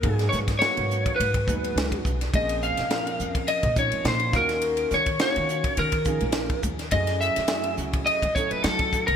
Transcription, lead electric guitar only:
0.00 0.15 A#4 medium
0.15 0.27 G#4 medium
0.29 0.37 C#5 medium
0.59 1.19 C#5 medium
1.16 1.99 B4 medium
2.35 2.64 D#5 medium
2.63 3.51 F5 loud
3.48 3.78 D#5 loud
3.79 4.07 C#5 medium
4.08 4.36 C5 medium
4.36 4.94 A#4 medium
4.94 5.20 C#5 medium
5.21 5.80 C#5 medium
5.79 6.60 A#4 medium
6.92 7.19 D#5 medium
7.21 7.74 E5 loud
8.06 8.33 D#5 medium
8.35 8.51 C#5 medium
8.51 8.63 B4 medium
8.63 9.06 A4 medium
9.07 9.16 A#4 medium

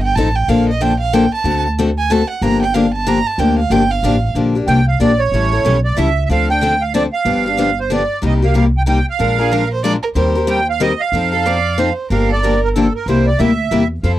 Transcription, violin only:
0.03 0.17 G5 loud
0.15 0.37 A5 medium
0.35 0.50 G5 medium
0.49 0.68 F5 medium
0.69 0.83 D#5 medium
0.82 0.99 G5 loud
1.00 1.15 F5 medium
1.13 1.33 G5 loud
1.34 1.64 A5 loud
1.98 2.12 G#5 medium
2.11 2.29 A5 loud
2.30 2.44 F#5 medium
2.42 2.62 A#5 loud
2.62 2.76 G5 loud
2.74 2.93 F5 medium
2.94 3.09 A5 loud
3.08 3.28 A#5 loud
3.27 3.40 A5 medium
3.39 3.58 G5 medium
3.59 3.73 F5 medium
3.71 3.93 G5 loud
3.91 4.29 F5 loud
9.39 9.53 G#4 medium
9.52 9.71 A#4 medium
9.73 9.83 C5 medium
9.84 9.93 D5 loud
10.03 10.09 A#4 medium
10.15 10.40 C5 medium
11.33 11.48 A4 medium
11.46 11.81 D5 loud
11.79 12.11 C5 medium
12.11 12.31 A#4 medium
12.30 12.42 A4 medium
12.43 12.67 A#4 medium

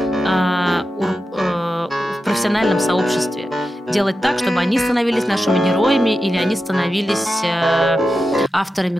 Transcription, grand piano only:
0.00 2.57 A3 medium
0.00 2.57 C#4 medium
0.00 2.58 F#4 medium
0.00 2.58 A4 medium
2.61 5.43 B3 medium
2.61 5.43 D4 medium
2.61 5.44 F#4 medium
2.61 5.44 A4 medium
5.46 7.57 C#4 medium
5.46 7.57 E4 medium
5.46 7.58 F#4 medium
5.46 7.58 A4 medium
7.62 7.79 B4 medium
7.62 7.79 E5 medium
7.80 7.97 G#4 medium
7.80 7.97 C#5 medium
7.98 8.15 E4 medium
7.98 8.14 A4 medium
8.16 8.30 C#4 soft
8.16 8.46 F#4 medium
8.32 8.46 C#4 medium
8.32 8.46 E4 medium
8.32 8.46 G#4 medium
8.32 8.46 B4 medium

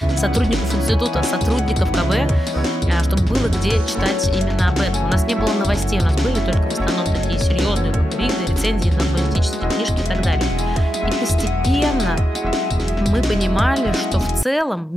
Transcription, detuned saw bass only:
0.00 0.25 C#2 loud
0.27 0.42 C#2 loud
0.44 0.60 G#1 medium
0.62 0.87 C#2 medium
0.88 0.96 C#2 loud
1.15 1.23 C#2 medium
1.41 1.66 C#2 medium
1.68 1.84 C#2 loud
1.85 2.01 G#1 medium
2.03 2.28 C#2 medium
2.29 2.37 C#2 loud
2.56 2.64 C#2 medium
2.82 3.08 C#2 loud
3.09 3.25 C#2 loud
3.27 3.42 G#1 medium
3.44 3.69 F#1 medium
3.70 3.79 F#1 medium
3.97 4.05 F#1 medium
4.23 4.49 F#1 loud
4.50 4.66 F#1 loud
4.68 4.84 C#2 medium
4.86 5.10 F#1 medium
5.12 5.20 F#1 loud
5.38 5.46 F#1 medium
5.65 5.90 F#1 loud
5.91 6.07 F#1 loud
6.09 6.25 C#2 medium
6.27 6.51 F#1 medium
6.53 6.61 F#1 loud
6.80 6.87 F#1 medium
7.06 7.31 F#1 medium
7.32 7.48 F#1 loud
7.50 7.66 C#2 medium
7.68 7.93 F#1 medium
7.94 8.02 F#1 loud
8.21 8.28 F#1 medium
8.47 8.72 F#1 medium
8.74 8.90 F#1 loud
8.91 9.07 C#2 medium
9.09 9.34 C#2 loud
9.35 9.43 E1 loud
9.62 9.70 E1 medium
9.88 10.13 E1 medium
10.15 10.31 E1 loud
10.32 10.48 B1 medium
10.50 10.75 E1 medium
10.76 10.85 E1 loud
11.03 11.11 E1 medium
11.29 11.55 E1 loud
11.56 11.72 E1 loud
11.74 11.90 B1 medium
11.91 12.16 E1 medium
12.18 12.26 E1 loud
12.44 12.52 E1 medium
12.70 12.96 E1 loud
12.97 13.13 E1 loud
13.15 13.31 B1 medium
13.32 13.57 E1 medium
13.59 13.67 E1 loud
13.85 13.93 E1 medium
14.12 14.40 E1 medium
14.38 14.43 B1 medium

